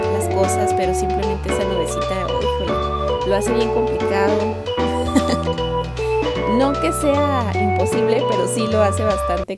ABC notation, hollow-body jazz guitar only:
X:1
M:4/4
L:1/8
Q:"Swing" 1/4=152
K:Bm
V:1 name="Hollow-body jazz guitar"
[A,DF]2 [A,DF] z4 [A,DF]- | [A,DF]2 z3 [A,DF]3 | z [A,DF]3 [A,DF]3 z | [E,B,DG]4- [E,B,DG] z3 |
[F,A,D]4- [F,A,D] z3 | [F,A,D]4- [F,A,D] z3 |]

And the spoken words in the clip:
las cosas, pero simplemente esa nubecita, oh, híjole, lo hace bien complicado. no que sea imposible, pero sí lo hace bastante